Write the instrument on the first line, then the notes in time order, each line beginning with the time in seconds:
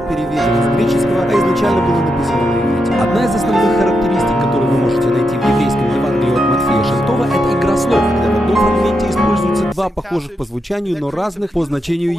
grand piano
Already playing: C2 C3 F3 C4 F4
0.07 F4
0.23 C4
0.37 A#1 F4 C#5 F5
0.52 C#3
0.70 F3
0.85 C#4
1.02 F3
1.17 A#3
1.34 C#4 C5 C6
1.50 A#3
1.64 F2 A#4 F5 A#5
1.83 C#3
1.99 F3
2.13 C#4
2.27 F3 A#4 F5 A#5
2.45 A#3
2.61 C#4
2.77 A#3
2.91 C2 F4 C5 F5
3.09 D#3
3.24 F3
3.40 D#4
3.53 F3 A4 F5 A5
3.69 A3
3.85 D#4
4.01 A3
4.14 A#1 A#4 F5 A#5
4.33 C#3
4.49 F3
4.65 C#4
4.81 F3
4.95 F4
5.12 C#4
5.28 F3
5.42 C#2 G#4 F5 G#5
5.59 C#3
5.75 F3
5.90 C#4
6.06 F3
6.22 F4
6.36 C#4 D#5 D#6
6.53 F3
6.66 G#2 C#5 G#5 C#6
6.83 C#3
6.99 F3
7.16 C#4
7.30 F3 C#5 G#5 C#6
7.47 F4
7.63 C#4
7.77 F3
7.91 D#1 D#2 G#4 D#5 G#5
8.09 F#3
8.24 G#3
8.40 F#4
8.55 G#3 C5 G#5 C6
8.71 C4
8.86 F#4
9.02 C4
9.16 C#2 C#5 G#5 C#6
9.34 F3
9.48 G#3
9.63 F4